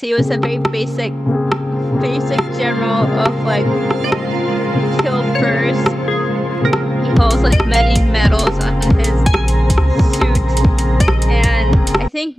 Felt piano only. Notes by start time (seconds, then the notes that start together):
0.17 C#3 A#3
0.23 C4 G#4
1.26 C#3 A#3
1.31 C4 G#4
1.91 C#3 A#3
1.97 C4 G#4
3.00 C#3 A#3
3.05 C4 G#4
3.65 C#3 A#3
3.70 C4 G#4
4.73 C#3 A#3
4.79 C4 G#4
5.39 C#3 A#3
5.44 C4 G#4
6.61 C#3 A#3
6.66 C4 G#4
7.12 C#3 A#3
7.17 C4 G#4
8.22 C#3 A#3
8.27 C4 G#4
8.86 C#3 A#3
8.92 C4 G#4
9.95 C#3 A#3
10.00 C4 G#4
10.60 C#3 A#3
10.65 C4 G#4
11.69 C#3 A#3
11.74 C4 G#4